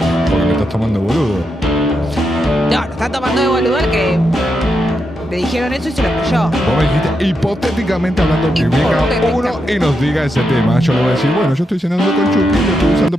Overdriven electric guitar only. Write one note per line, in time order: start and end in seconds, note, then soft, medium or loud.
0.00 0.26 E3 medium
0.00 0.27 B3 loud
0.00 0.27 E4 loud
0.27 0.53 D3 medium
0.27 0.54 A3 medium
0.27 0.55 D4 medium
1.62 1.89 D3 medium
1.62 1.89 A3 medium
1.62 1.90 D4 medium
1.91 2.12 D3 medium
1.91 2.12 A3 medium
2.17 2.43 E3 medium
2.17 2.44 B3 medium
2.17 2.44 E4 loud
2.44 2.71 D3 medium
2.44 2.71 A3 medium
2.44 2.72 D4 medium
3.26 3.80 B3 medium
3.26 3.80 F#4 medium
3.26 3.80 B4 medium
3.81 4.07 A2 medium
3.81 4.07 E3 medium
3.81 4.08 A3 medium
4.08 4.30 A2 medium
4.08 4.30 E3 medium
4.35 4.61 C3 medium
4.35 4.62 G3 loud
4.35 4.63 C4 loud
4.62 4.89 A2 medium
4.62 4.89 E3 medium
4.62 4.90 A3 medium
5.98 6.25 A2 medium
5.98 6.25 E3 medium
5.98 6.26 A3 medium
6.27 6.48 A2 medium
6.27 6.48 E3 medium
6.54 6.80 C3 medium
6.54 6.80 G3 medium
6.54 6.81 C4 loud
6.81 7.07 A2 medium
6.81 7.08 E3 loud
6.81 7.09 A3 medium
8.17 8.44 A2 medium
8.17 8.44 E3 medium
8.17 8.45 A3 loud
8.46 8.67 A2 medium
8.46 8.67 E3 medium
8.72 8.99 C3 medium
8.72 8.99 G3 loud
8.72 9.00 C4 loud
9.00 9.26 A2 medium
9.00 9.26 E3 medium
9.00 9.27 A3 medium
10.36 10.62 A2 medium
10.36 10.63 E3 medium
10.36 10.63 A3 medium
10.64 10.85 A2 medium
10.64 10.85 E3 medium
10.90 11.16 C3 medium
10.90 11.17 G3 loud
10.90 11.17 C4 loud
11.17 11.43 A2 medium
11.17 11.44 E3 medium
11.17 11.44 A3 medium
11.98 12.52 G3 medium
11.98 12.53 D4 medium
11.98 12.53 G4 medium
12.53 12.80 E2 medium
12.53 12.79 B2 medium
12.53 12.80 E3 loud
12.80 13.07 D3 loud
12.80 13.07 A3 loud
12.80 13.08 D4 loud